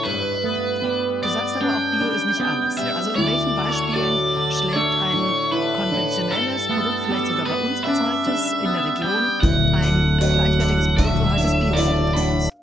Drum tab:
HH |--------|--------|--------|xxxxxxxx|
BD |--------|--------|--------|o---o---|